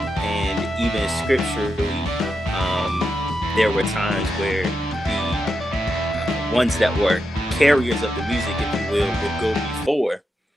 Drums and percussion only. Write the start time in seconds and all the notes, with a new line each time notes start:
0.02 open hi-hat
0.16 kick, open hi-hat
0.43 kick, open hi-hat
0.57 snare, open hi-hat
0.83 kick, open hi-hat
0.97 kick, open hi-hat
1.24 open hi-hat
1.38 snare, open hi-hat
1.65 open hi-hat
1.79 kick, open hi-hat
2.06 kick, open hi-hat
2.19 snare, open hi-hat
2.46 kick, open hi-hat
2.61 kick, open hi-hat
2.87 open hi-hat
3.01 snare, open hi-hat
3.28 open hi-hat
3.42 kick
3.55 high tom
3.75 mid tom
3.83 snare
4.10 snare
4.17 snare
4.24 kick, crash
4.50 crash
4.64 snare, crash
4.91 crash
5.05 kick, crash
5.32 kick, crash
5.47 snare, crash
5.73 kick, crash
5.87 kick, crash
6.14 crash
6.27 snare, crash
6.54 crash
6.68 kick, crash
6.95 kick, crash
7.09 snare, crash
7.37 kick, crash
7.51 kick, crash
7.77 crash
7.91 snare, crash
8.18 crash
8.32 kick, crash
8.59 kick, crash
8.73 snare, crash
8.99 kick, crash
9.14 kick, crash
9.41 crash
9.55 snare, crash
9.82 crash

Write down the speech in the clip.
And even scripturally, um, there were times where the uh, ones that were carriers of the music, if you will, would go before.